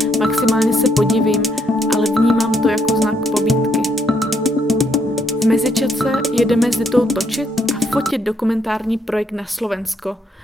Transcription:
Already playing: ambient pad D4 A4 A5
0.00 closed hi-hat
0.14 synth arpeggio sound D4, closed hi-hat, high conga
0.25 analog synth bass D2, high woodblock
0.38 analog synth bass C2, closed hi-hat, high woodblock
0.48 synth arpeggio sound D4, closed hi-hat, high conga
0.62 closed hi-hat
0.73 high conga
0.86 synth arpeggio sound D4, closed hi-hat
0.97 closed hi-hat, mid tom
1.10 closed hi-hat, high conga
1.21 analog synth bass A1, synth arpeggio sound D4
1.34 analog synth bass C2, closed hi-hat, high conga
1.45 closed hi-hat
1.58 synth arpeggio sound D4, closed hi-hat
1.69 high conga
1.82 closed hi-hat
1.93 synth arpeggio sound D4, closed hi-hat, high conga
2.06 closed hi-hat
2.17 analog synth bass D2, high woodblock
2.30 analog synth bass C2, synth arpeggio sound D4, high conga, high woodblock
2.40 closed hi-hat
2.54 analog synth bass D2, closed hi-hat, high conga
2.65 analog synth bass F2, synth arpeggio sound D4
2.78 closed hi-hat
2.88 analog synth bass D2, closed hi-hat, high conga
3.02 synth arpeggio sound D4, closed hi-hat
3.13 analog synth bass A1, high conga
3.26 closed hi-hat
3.37 synth arpeggio sound D4, closed hi-hat
3.50 closed hi-hat, mid tom, high conga
3.74 synth arpeggio sound D4, closed hi-hat, high conga
3.84 closed hi-hat
3.98 closed hi-hat
4.08 analog synth bass D2, synth arpeggio sound D4, high conga, high woodblock
4.22 analog synth bass C2, closed hi-hat, high woodblock
4.32 closed hi-hat, high conga
4.46 synth arpeggio sound D4, closed hi-hat
4.56 synth arpeggio sound D4
4.70 analog synth bass D2, closed hi-hat, high conga
4.80 synth arpeggio sound D4, closed hi-hat, mid tom
4.94 synth arpeggio sound D4, closed hi-hat, high conga
5.05 analog synth bass C2
5.18 analog synth bass A1, synth arpeggio sound D4, closed hi-hat
5.29 closed hi-hat
5.42 closed hi-hat, high conga
5.53 synth arpeggio sound D4
5.66 synth arpeggio sound D4, closed hi-hat
5.77 closed hi-hat, high conga
5.90 closed hi-hat
6.01 analog synth bass D2, high conga, high woodblock
6.14 analog synth bass C2, high woodblock
6.25 synth arpeggio sound D4, closed hi-hat
6.38 analog synth bass D2, synth arpeggio sound D4, closed hi-hat, high conga
6.49 analog synth bass F2
6.62 closed hi-hat, high conga
6.73 analog synth bass D2, closed hi-hat
6.84 ambient pad G5, closed hi-hat
6.97 analog synth bass A1, synth arpeggio sound D4, high conga
7.10 synth arpeggio sound D4, closed hi-hat
7.21 closed hi-hat, high conga
7.34 closed hi-hat
7.58 closed hi-hat, high conga
7.69 synth arpeggio sound D4, closed hi-hat
7.82 synth arpeggio sound D4, closed hi-hat, high conga
7.93 analog synth bass D2, high woodblock
8.06 analog synth bass C2, closed hi-hat, high woodblock

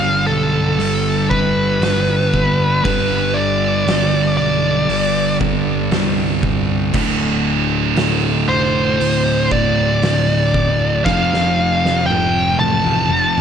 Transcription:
Already playing: picked electric bass G1, distorted electric guitar G2 D3 G3, lead electric guitar F5
0.27 picked electric bass B1, lead electric guitar A4
0.79 picked electric bass G1, distorted electric guitar G2 D3 G3, open hi-hat
1.30 lead electric guitar B4, kick
1.81 picked electric bass G1, snare, open hi-hat
2.34 kick
2.84 picked electric bass G1, distorted electric guitar G2 D3 G3, lead electric guitar B4, kick, open hi-hat
3.34 lead electric guitar D5
3.86 picked electric bass G1, snare, open hi-hat
4.37 picked electric bass B1, lead electric guitar D5
4.88 picked electric bass G1, distorted electric guitar G2 D3 G3, open hi-hat
5.41 kick
5.91 picked electric bass C2, snare, open hi-hat
6.43 kick
6.93 picked electric bass D1, distorted electric guitar D2 A2 D3, kick, crash
7.96 picked electric bass D1, snare, open hi-hat
8.48 picked electric bass F1, lead electric guitar C5
8.97 picked electric bass D1, distorted electric guitar D2 A2, open hi-hat
9.02 distorted electric guitar D3
9.51 lead electric guitar D5, kick
10.02 picked electric bass D1, snare, open hi-hat
10.54 kick
11.04 picked electric bass F1, distorted electric guitar F2 C3 F3, lead electric guitar F5, kick, snare
11.34 snare
11.85 snare
12.06 picked electric bass F1, lead electric guitar G5
12.10 high tom
12.58 picked electric bass A1, lead electric guitar A5, high tom
12.87 mid tom
13.10 picked electric bass F1, distorted electric guitar F2 C3 F3
13.38 mid tom

